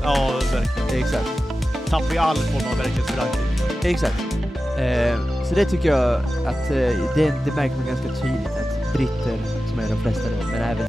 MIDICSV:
0, 0, Header, 1, 10, 480
1, 0, Start_track
1, 0, Key_signature, 0, "major"
1, 0, Tempo, 487805
1, 640, Time_signature, 4, 2, 24, 8
1, 10694, End_track
2, 0, Start_track
2, 0, Title_t, "Digital synth lead"
2, 0, Program_c, 0, 84
2, 43, Note_on_c, 0, 72, 85
2, 128, Note_off_c, 0, 72, 0
2, 404, Note_on_c, 0, 76, 83
2, 489, Note_off_c, 0, 76, 0
2, 640, Note_on_c, 0, 74, 106
2, 813, Note_off_c, 0, 74, 0
2, 999, Note_on_c, 0, 72, 86
2, 1086, Note_off_c, 0, 72, 0
2, 1117, Note_on_c, 0, 69, 78
2, 1291, Note_off_c, 0, 69, 0
2, 1354, Note_on_c, 0, 69, 78
2, 1443, Note_off_c, 0, 69, 0
2, 1596, Note_on_c, 0, 72, 86
2, 1684, Note_off_c, 0, 72, 0
2, 1955, Note_on_c, 0, 72, 76
2, 2043, Note_off_c, 0, 72, 0
2, 2317, Note_on_c, 0, 72, 82
2, 2404, Note_off_c, 0, 72, 0
2, 2556, Note_on_c, 0, 76, 107
2, 2731, Note_off_c, 0, 76, 0
2, 2919, Note_on_c, 0, 72, 81
2, 3006, Note_off_c, 0, 72, 0
2, 3041, Note_on_c, 0, 72, 82
2, 3213, Note_off_c, 0, 72, 0
2, 3279, Note_on_c, 0, 74, 85
2, 3366, Note_off_c, 0, 74, 0
2, 3522, Note_on_c, 0, 72, 82
2, 3607, Note_off_c, 0, 72, 0
2, 3883, Note_on_c, 0, 72, 78
2, 3968, Note_off_c, 0, 72, 0
2, 4481, Note_on_c, 0, 72, 102
2, 4654, Note_off_c, 0, 72, 0
2, 4841, Note_on_c, 0, 69, 69
2, 4927, Note_off_c, 0, 69, 0
2, 4960, Note_on_c, 0, 67, 79
2, 5133, Note_off_c, 0, 67, 0
2, 5202, Note_on_c, 0, 67, 74
2, 5288, Note_off_c, 0, 67, 0
2, 5440, Note_on_c, 0, 72, 77
2, 5527, Note_off_c, 0, 72, 0
2, 5800, Note_on_c, 0, 72, 64
2, 5886, Note_off_c, 0, 72, 0
2, 6161, Note_on_c, 0, 72, 78
2, 6247, Note_off_c, 0, 72, 0
2, 6402, Note_on_c, 0, 76, 97
2, 6574, Note_off_c, 0, 76, 0
2, 6760, Note_on_c, 0, 72, 88
2, 6847, Note_off_c, 0, 72, 0
2, 6880, Note_on_c, 0, 72, 80
2, 7053, Note_off_c, 0, 72, 0
2, 7119, Note_on_c, 0, 74, 80
2, 7206, Note_off_c, 0, 74, 0
2, 7360, Note_on_c, 0, 72, 78
2, 7447, Note_off_c, 0, 72, 0
2, 7719, Note_on_c, 0, 72, 78
2, 7806, Note_off_c, 0, 72, 0
2, 8083, Note_on_c, 0, 76, 78
2, 8168, Note_off_c, 0, 76, 0
2, 8320, Note_on_c, 0, 74, 101
2, 8493, Note_off_c, 0, 74, 0
2, 8680, Note_on_c, 0, 72, 76
2, 8766, Note_off_c, 0, 72, 0
2, 8800, Note_on_c, 0, 69, 73
2, 8973, Note_off_c, 0, 69, 0
2, 9040, Note_on_c, 0, 69, 74
2, 9126, Note_off_c, 0, 69, 0
2, 9281, Note_on_c, 0, 72, 80
2, 9367, Note_off_c, 0, 72, 0
2, 9640, Note_on_c, 0, 72, 75
2, 9727, Note_off_c, 0, 72, 0
2, 10000, Note_on_c, 0, 72, 78
2, 10086, Note_off_c, 0, 72, 0
2, 10240, Note_on_c, 0, 76, 101
2, 10413, Note_off_c, 0, 76, 0
2, 10602, Note_on_c, 0, 72, 77
2, 10688, Note_off_c, 0, 72, 0
2, 10694, End_track
3, 0, Start_track
3, 0, Title_t, "Soft synth lead"
3, 0, Program_c, 1, 80
3, 4483, Note_on_c, 1, 74, 96
3, 4842, Note_on_c, 1, 72, 86
3, 4857, Note_off_c, 1, 74, 0
3, 5197, Note_off_c, 1, 72, 0
3, 5202, Note_on_c, 1, 72, 90
3, 6162, Note_on_c, 1, 71, 92
3, 6177, Note_off_c, 1, 72, 0
3, 6399, Note_on_c, 1, 72, 102
3, 6414, Note_off_c, 1, 71, 0
3, 6755, Note_off_c, 1, 72, 0
3, 6760, Note_on_c, 1, 72, 97
3, 7095, Note_off_c, 1, 72, 0
3, 7121, Note_on_c, 1, 76, 100
3, 7361, Note_on_c, 1, 72, 93
3, 7375, Note_off_c, 1, 76, 0
3, 8080, Note_off_c, 1, 72, 0
3, 8320, Note_on_c, 1, 74, 95
3, 8680, Note_on_c, 1, 72, 86
3, 8695, Note_off_c, 1, 74, 0
3, 9032, Note_off_c, 1, 72, 0
3, 9038, Note_on_c, 1, 72, 91
3, 10000, Note_on_c, 1, 71, 86
3, 10015, Note_off_c, 1, 72, 0
3, 10239, Note_on_c, 1, 72, 98
3, 10253, Note_off_c, 1, 71, 0
3, 10598, Note_on_c, 1, 74, 93
3, 10613, Note_off_c, 1, 72, 0
3, 10694, Note_off_c, 1, 74, 0
3, 10694, End_track
4, 0, Start_track
4, 0, Title_t, "Synth arpeggio sound"
4, 0, Program_c, 2, 84
4, 4478, Note_on_c, 2, 52, 85
4, 4587, Note_off_c, 2, 52, 0
4, 4599, Note_on_c, 2, 60, 72
4, 4708, Note_off_c, 2, 60, 0
4, 4716, Note_on_c, 2, 64, 81
4, 4826, Note_off_c, 2, 64, 0
4, 4837, Note_on_c, 2, 79, 85
4, 4947, Note_off_c, 2, 79, 0
4, 4957, Note_on_c, 2, 88, 97
4, 5067, Note_off_c, 2, 88, 0
4, 5078, Note_on_c, 2, 88, 87
4, 5187, Note_off_c, 2, 88, 0
4, 5198, Note_on_c, 2, 88, 94
4, 5307, Note_off_c, 2, 88, 0
4, 5317, Note_on_c, 2, 84, 83
4, 5427, Note_off_c, 2, 84, 0
4, 5437, Note_on_c, 2, 52, 84
4, 5547, Note_off_c, 2, 52, 0
4, 5557, Note_on_c, 2, 60, 74
4, 5666, Note_off_c, 2, 60, 0
4, 6039, Note_on_c, 2, 88, 92
4, 6147, Note_off_c, 2, 88, 0
4, 6156, Note_on_c, 2, 60, 80
4, 6266, Note_off_c, 2, 60, 0
4, 6277, Note_on_c, 2, 64, 82
4, 6386, Note_off_c, 2, 64, 0
4, 6399, Note_on_c, 2, 52, 86
4, 6508, Note_off_c, 2, 52, 0
4, 6519, Note_on_c, 2, 60, 71
4, 6628, Note_off_c, 2, 60, 0
4, 6640, Note_on_c, 2, 64, 85
4, 6748, Note_off_c, 2, 64, 0
4, 6760, Note_on_c, 2, 79, 84
4, 6868, Note_off_c, 2, 79, 0
4, 6880, Note_on_c, 2, 88, 94
4, 6988, Note_off_c, 2, 88, 0
4, 6999, Note_on_c, 2, 88, 91
4, 7108, Note_off_c, 2, 88, 0
4, 7120, Note_on_c, 2, 88, 91
4, 7228, Note_off_c, 2, 88, 0
4, 7240, Note_on_c, 2, 84, 82
4, 7348, Note_off_c, 2, 84, 0
4, 7361, Note_on_c, 2, 52, 89
4, 7469, Note_off_c, 2, 52, 0
4, 7480, Note_on_c, 2, 60, 76
4, 7588, Note_off_c, 2, 60, 0
4, 7960, Note_on_c, 2, 88, 89
4, 8068, Note_off_c, 2, 88, 0
4, 8083, Note_on_c, 2, 60, 81
4, 8190, Note_off_c, 2, 60, 0
4, 8203, Note_on_c, 2, 64, 79
4, 8310, Note_off_c, 2, 64, 0
4, 8322, Note_on_c, 2, 52, 85
4, 8429, Note_off_c, 2, 52, 0
4, 8442, Note_on_c, 2, 60, 69
4, 8549, Note_off_c, 2, 60, 0
4, 8562, Note_on_c, 2, 64, 81
4, 8669, Note_off_c, 2, 64, 0
4, 8682, Note_on_c, 2, 81, 84
4, 8789, Note_off_c, 2, 81, 0
4, 8800, Note_on_c, 2, 88, 102
4, 8908, Note_off_c, 2, 88, 0
4, 8920, Note_on_c, 2, 88, 87
4, 9028, Note_off_c, 2, 88, 0
4, 9040, Note_on_c, 2, 88, 86
4, 9148, Note_off_c, 2, 88, 0
4, 9159, Note_on_c, 2, 84, 86
4, 9268, Note_off_c, 2, 84, 0
4, 9280, Note_on_c, 2, 52, 88
4, 9388, Note_off_c, 2, 52, 0
4, 9399, Note_on_c, 2, 60, 76
4, 9508, Note_off_c, 2, 60, 0
4, 9879, Note_on_c, 2, 88, 89
4, 9987, Note_off_c, 2, 88, 0
4, 9998, Note_on_c, 2, 60, 77
4, 10107, Note_off_c, 2, 60, 0
4, 10118, Note_on_c, 2, 64, 79
4, 10227, Note_off_c, 2, 64, 0
4, 10237, Note_on_c, 2, 52, 85
4, 10346, Note_off_c, 2, 52, 0
4, 10355, Note_on_c, 2, 60, 76
4, 10466, Note_off_c, 2, 60, 0
4, 10478, Note_on_c, 2, 64, 82
4, 10587, Note_off_c, 2, 64, 0
4, 10598, Note_on_c, 2, 81, 86
4, 10694, Note_off_c, 2, 81, 0
4, 10694, End_track
5, 0, Start_track
5, 0, Title_t, "Synth pluck"
5, 0, Program_c, 3, 84
5, 276, Note_on_c, 3, 57, 77
5, 276, Note_on_c, 3, 60, 72
5, 278, Note_on_c, 3, 65, 70
5, 278, Note_on_c, 3, 69, 71
5, 281, Note_on_c, 3, 71, 87
5, 545, Note_off_c, 3, 57, 0
5, 545, Note_off_c, 3, 60, 0
5, 546, Note_off_c, 3, 65, 0
5, 546, Note_off_c, 3, 69, 0
5, 548, Note_off_c, 3, 71, 0
5, 756, Note_on_c, 3, 57, 82
5, 758, Note_on_c, 3, 60, 77
5, 759, Note_on_c, 3, 64, 74
5, 760, Note_on_c, 3, 69, 77
5, 762, Note_on_c, 3, 72, 93
5, 1025, Note_off_c, 3, 57, 0
5, 1026, Note_off_c, 3, 60, 0
5, 1026, Note_off_c, 3, 64, 0
5, 1027, Note_off_c, 3, 69, 0
5, 1028, Note_off_c, 3, 72, 0
5, 1237, Note_on_c, 3, 57, 81
5, 1237, Note_on_c, 3, 60, 80
5, 1240, Note_on_c, 3, 64, 78
5, 1241, Note_on_c, 3, 72, 96
5, 1242, Note_on_c, 3, 69, 75
5, 1505, Note_off_c, 3, 60, 0
5, 1506, Note_off_c, 3, 57, 0
5, 1507, Note_off_c, 3, 64, 0
5, 1507, Note_off_c, 3, 72, 0
5, 1508, Note_off_c, 3, 69, 0
5, 1715, Note_on_c, 3, 60, 73
5, 1716, Note_on_c, 3, 57, 84
5, 1717, Note_on_c, 3, 64, 76
5, 1719, Note_on_c, 3, 69, 77
5, 1720, Note_on_c, 3, 74, 92
5, 1985, Note_off_c, 3, 57, 0
5, 1985, Note_off_c, 3, 60, 0
5, 1986, Note_off_c, 3, 64, 0
5, 1986, Note_off_c, 3, 69, 0
5, 1987, Note_off_c, 3, 74, 0
5, 2193, Note_on_c, 3, 57, 76
5, 2194, Note_on_c, 3, 60, 68
5, 2195, Note_on_c, 3, 64, 69
5, 2196, Note_on_c, 3, 69, 66
5, 2198, Note_on_c, 3, 72, 86
5, 2464, Note_off_c, 3, 57, 0
5, 2464, Note_off_c, 3, 60, 0
5, 2464, Note_off_c, 3, 64, 0
5, 2465, Note_off_c, 3, 69, 0
5, 2466, Note_off_c, 3, 72, 0
5, 2673, Note_on_c, 3, 57, 86
5, 2673, Note_on_c, 3, 60, 80
5, 2675, Note_on_c, 3, 64, 77
5, 2677, Note_on_c, 3, 69, 75
5, 2678, Note_on_c, 3, 72, 94
5, 2943, Note_off_c, 3, 57, 0
5, 2944, Note_off_c, 3, 60, 0
5, 2945, Note_off_c, 3, 64, 0
5, 2946, Note_off_c, 3, 69, 0
5, 2946, Note_off_c, 3, 72, 0
5, 3154, Note_on_c, 3, 57, 89
5, 3155, Note_on_c, 3, 60, 81
5, 3157, Note_on_c, 3, 64, 74
5, 3157, Note_on_c, 3, 69, 80
5, 3158, Note_on_c, 3, 72, 96
5, 3424, Note_off_c, 3, 57, 0
5, 3425, Note_off_c, 3, 60, 0
5, 3425, Note_off_c, 3, 64, 0
5, 3426, Note_off_c, 3, 69, 0
5, 3426, Note_off_c, 3, 72, 0
5, 3636, Note_on_c, 3, 57, 86
5, 3638, Note_on_c, 3, 60, 73
5, 3639, Note_on_c, 3, 64, 78
5, 3641, Note_on_c, 3, 69, 72
5, 3642, Note_on_c, 3, 72, 93
5, 3905, Note_off_c, 3, 57, 0
5, 3906, Note_off_c, 3, 60, 0
5, 3906, Note_off_c, 3, 64, 0
5, 3907, Note_off_c, 3, 69, 0
5, 3908, Note_off_c, 3, 72, 0
5, 4116, Note_on_c, 3, 57, 88
5, 4118, Note_on_c, 3, 60, 81
5, 4119, Note_on_c, 3, 64, 80
5, 4120, Note_on_c, 3, 69, 84
5, 4122, Note_on_c, 3, 72, 96
5, 4385, Note_off_c, 3, 57, 0
5, 4386, Note_off_c, 3, 60, 0
5, 4387, Note_off_c, 3, 64, 0
5, 4387, Note_off_c, 3, 69, 0
5, 4388, Note_off_c, 3, 72, 0
5, 4476, Note_on_c, 3, 60, 63
5, 4481, Note_on_c, 3, 64, 57
5, 4483, Note_on_c, 3, 67, 57
5, 4487, Note_on_c, 3, 72, 67
5, 6359, Note_off_c, 3, 60, 0
5, 6362, Note_off_c, 3, 64, 0
5, 6363, Note_off_c, 3, 67, 0
5, 6365, Note_off_c, 3, 72, 0
5, 6393, Note_on_c, 3, 60, 63
5, 6397, Note_on_c, 3, 64, 59
5, 6400, Note_on_c, 3, 67, 57
5, 6403, Note_on_c, 3, 69, 68
5, 8278, Note_off_c, 3, 60, 0
5, 8280, Note_off_c, 3, 64, 0
5, 8281, Note_off_c, 3, 67, 0
5, 8283, Note_off_c, 3, 69, 0
5, 8314, Note_on_c, 3, 60, 61
5, 8316, Note_on_c, 3, 64, 58
5, 8321, Note_on_c, 3, 69, 59
5, 8323, Note_on_c, 3, 72, 68
5, 10198, Note_off_c, 3, 60, 0
5, 10199, Note_off_c, 3, 64, 0
5, 10202, Note_off_c, 3, 69, 0
5, 10203, Note_off_c, 3, 72, 0
5, 10236, Note_on_c, 3, 60, 63
5, 10238, Note_on_c, 3, 64, 60
5, 10242, Note_on_c, 3, 69, 58
5, 10245, Note_on_c, 3, 72, 71
5, 10694, Note_off_c, 3, 60, 0
5, 10694, Note_off_c, 3, 64, 0
5, 10694, Note_off_c, 3, 69, 0
5, 10694, Note_off_c, 3, 72, 0
5, 10694, End_track
6, 0, Start_track
6, 0, Title_t, "Clean electric guitar"
6, 0, Program_c, 4, 27
6, 41, Note_on_c, 4, 60, 87
6, 132, Note_off_c, 4, 60, 0
6, 281, Note_on_c, 4, 57, 75
6, 372, Note_off_c, 4, 57, 0
6, 519, Note_on_c, 4, 55, 80
6, 611, Note_off_c, 4, 55, 0
6, 876, Note_on_c, 4, 60, 78
6, 969, Note_off_c, 4, 60, 0
6, 1000, Note_on_c, 4, 62, 81
6, 1091, Note_off_c, 4, 62, 0
6, 1118, Note_on_c, 4, 60, 92
6, 1211, Note_off_c, 4, 60, 0
6, 1478, Note_on_c, 4, 64, 77
6, 1570, Note_off_c, 4, 64, 0
6, 1718, Note_on_c, 4, 62, 86
6, 1810, Note_off_c, 4, 62, 0
6, 1958, Note_on_c, 4, 60, 79
6, 2051, Note_off_c, 4, 60, 0
6, 2078, Note_on_c, 4, 64, 82
6, 2170, Note_off_c, 4, 64, 0
6, 2438, Note_on_c, 4, 62, 77
6, 2530, Note_off_c, 4, 62, 0
6, 2555, Note_on_c, 4, 57, 93
6, 2649, Note_off_c, 4, 57, 0
6, 2798, Note_on_c, 4, 60, 81
6, 2891, Note_off_c, 4, 60, 0
6, 3160, Note_on_c, 4, 62, 84
6, 3252, Note_off_c, 4, 62, 0
6, 3279, Note_on_c, 4, 64, 83
6, 3371, Note_off_c, 4, 64, 0
6, 3638, Note_on_c, 4, 62, 77
6, 3730, Note_off_c, 4, 62, 0
6, 3877, Note_on_c, 4, 60, 90
6, 3970, Note_off_c, 4, 60, 0
6, 4120, Note_on_c, 4, 57, 76
6, 4212, Note_off_c, 4, 57, 0
6, 4359, Note_on_c, 4, 55, 76
6, 4451, Note_off_c, 4, 55, 0
6, 10694, End_track
7, 0, Start_track
7, 0, Title_t, "Supersaw synth"
7, 0, Program_c, 5, 81
7, 0, Note_on_c, 5, 48, 81
7, 0, Note_on_c, 5, 53, 74
7, 0, Note_on_c, 5, 57, 76
7, 0, Note_on_c, 5, 65, 89
7, 599, Note_off_c, 5, 65, 0
7, 600, Note_off_c, 5, 53, 0
7, 601, Note_off_c, 5, 48, 0
7, 639, Note_on_c, 5, 48, 81
7, 639, Note_on_c, 5, 52, 72
7, 639, Note_on_c, 5, 64, 91
7, 2522, Note_off_c, 5, 57, 0
7, 2560, Note_on_c, 5, 55, 76
7, 4441, Note_off_c, 5, 48, 0
7, 4441, Note_off_c, 5, 52, 0
7, 4441, Note_off_c, 5, 64, 0
7, 4461, Note_off_c, 5, 55, 0
7, 4481, Note_on_c, 5, 48, 74
7, 4481, Note_on_c, 5, 52, 67
7, 4481, Note_on_c, 5, 64, 83
7, 4482, Note_on_c, 5, 55, 70
7, 8282, Note_off_c, 5, 55, 0
7, 8322, Note_on_c, 5, 57, 68
7, 10201, Note_off_c, 5, 64, 0
7, 10239, Note_on_c, 5, 62, 85
7, 10694, Note_off_c, 5, 48, 0
7, 10694, Note_off_c, 5, 52, 0
7, 10694, Note_off_c, 5, 57, 0
7, 10694, Note_off_c, 5, 62, 0
7, 10694, End_track
8, 0, Start_track
8, 0, Title_t, "Analog synth bass"
8, 0, Program_c, 6, 38
8, 0, Note_on_c, 6, 29, 95
8, 257, Note_off_c, 6, 29, 0
8, 399, Note_on_c, 6, 29, 97
8, 652, Note_off_c, 6, 29, 0
8, 757, Note_on_c, 6, 33, 98
8, 842, Note_off_c, 6, 33, 0
8, 875, Note_on_c, 6, 33, 101
8, 1213, Note_off_c, 6, 33, 0
8, 1358, Note_on_c, 6, 33, 98
8, 1696, Note_off_c, 6, 33, 0
8, 1840, Note_on_c, 6, 33, 90
8, 2177, Note_off_c, 6, 33, 0
8, 2316, Note_on_c, 6, 33, 100
8, 2570, Note_off_c, 6, 33, 0
8, 2677, Note_on_c, 6, 33, 99
8, 2762, Note_off_c, 6, 33, 0
8, 2799, Note_on_c, 6, 33, 100
8, 3136, Note_off_c, 6, 33, 0
8, 3278, Note_on_c, 6, 33, 99
8, 3616, Note_off_c, 6, 33, 0
8, 3759, Note_on_c, 6, 33, 95
8, 4096, Note_off_c, 6, 33, 0
8, 4240, Note_on_c, 6, 33, 99
8, 4409, Note_off_c, 6, 33, 0
8, 4479, Note_on_c, 6, 36, 83
8, 8280, Note_off_c, 6, 36, 0
8, 8320, Note_on_c, 6, 33, 83
8, 10694, Note_off_c, 6, 33, 0
8, 10694, End_track
9, 0, Start_track
9, 0, Title_t, "Muted clean electric guitar strokes"
9, 401, Note_on_c, 9, 29, 50
9, 499, Note_off_c, 9, 29, 0
9, 759, Note_on_c, 9, 29, 48
9, 857, Note_off_c, 9, 29, 0
9, 1240, Note_on_c, 9, 29, 47
9, 1339, Note_off_c, 9, 29, 0
9, 1839, Note_on_c, 9, 29, 51
9, 1937, Note_off_c, 9, 29, 0
9, 2196, Note_on_c, 9, 29, 49
9, 2294, Note_off_c, 9, 29, 0
9, 2678, Note_on_c, 9, 29, 49
9, 2777, Note_off_c, 9, 29, 0
9, 3042, Note_on_c, 9, 29, 47
9, 3140, Note_off_c, 9, 29, 0
9, 3758, Note_on_c, 9, 29, 46
9, 3856, Note_off_c, 9, 29, 0
9, 4240, Note_on_c, 9, 29, 49
9, 4338, Note_off_c, 9, 29, 0
9, 10694, End_track
10, 0, Start_track
10, 0, Title_t, "Drums"
10, 158, Note_on_c, 9, 39, 117
10, 158, Note_on_c, 9, 42, 90
10, 165, Note_on_c, 9, 38, 94
10, 256, Note_off_c, 9, 39, 0
10, 257, Note_off_c, 9, 42, 0
10, 263, Note_off_c, 9, 38, 0
10, 400, Note_on_c, 9, 46, 88
10, 498, Note_off_c, 9, 46, 0
10, 639, Note_on_c, 9, 42, 101
10, 640, Note_on_c, 9, 36, 120
10, 737, Note_off_c, 9, 42, 0
10, 738, Note_off_c, 9, 36, 0
10, 879, Note_on_c, 9, 42, 67
10, 977, Note_off_c, 9, 42, 0
10, 1116, Note_on_c, 9, 39, 117
10, 1116, Note_on_c, 9, 42, 99
10, 1123, Note_on_c, 9, 38, 98
10, 1214, Note_off_c, 9, 39, 0
10, 1214, Note_off_c, 9, 42, 0
10, 1221, Note_off_c, 9, 38, 0
10, 1358, Note_on_c, 9, 36, 105
10, 1358, Note_on_c, 9, 42, 82
10, 1457, Note_off_c, 9, 36, 0
10, 1457, Note_off_c, 9, 42, 0
10, 1597, Note_on_c, 9, 36, 107
10, 1598, Note_on_c, 9, 42, 100
10, 1696, Note_off_c, 9, 36, 0
10, 1696, Note_off_c, 9, 42, 0
10, 1839, Note_on_c, 9, 36, 91
10, 1840, Note_on_c, 9, 42, 90
10, 1938, Note_off_c, 9, 36, 0
10, 1939, Note_off_c, 9, 42, 0
10, 2077, Note_on_c, 9, 39, 116
10, 2078, Note_on_c, 9, 42, 88
10, 2084, Note_on_c, 9, 38, 96
10, 2176, Note_off_c, 9, 39, 0
10, 2176, Note_off_c, 9, 42, 0
10, 2183, Note_off_c, 9, 38, 0
10, 2318, Note_on_c, 9, 46, 90
10, 2417, Note_off_c, 9, 46, 0
10, 2559, Note_on_c, 9, 42, 102
10, 2657, Note_off_c, 9, 42, 0
10, 2798, Note_on_c, 9, 42, 70
10, 2897, Note_off_c, 9, 42, 0
10, 2917, Note_on_c, 9, 36, 91
10, 3016, Note_off_c, 9, 36, 0
10, 3036, Note_on_c, 9, 42, 96
10, 3037, Note_on_c, 9, 39, 121
10, 3044, Note_on_c, 9, 38, 97
10, 3135, Note_off_c, 9, 39, 0
10, 3135, Note_off_c, 9, 42, 0
10, 3142, Note_off_c, 9, 38, 0
10, 3280, Note_on_c, 9, 42, 86
10, 3379, Note_off_c, 9, 42, 0
10, 3519, Note_on_c, 9, 42, 99
10, 3617, Note_off_c, 9, 42, 0
10, 3760, Note_on_c, 9, 36, 91
10, 3760, Note_on_c, 9, 42, 86
10, 3858, Note_off_c, 9, 36, 0
10, 3859, Note_off_c, 9, 42, 0
10, 3998, Note_on_c, 9, 39, 109
10, 3999, Note_on_c, 9, 42, 83
10, 4005, Note_on_c, 9, 38, 93
10, 4097, Note_off_c, 9, 39, 0
10, 4097, Note_off_c, 9, 42, 0
10, 4104, Note_off_c, 9, 38, 0
10, 4240, Note_on_c, 9, 42, 90
10, 4338, Note_off_c, 9, 42, 0
10, 10694, End_track
0, 0, End_of_file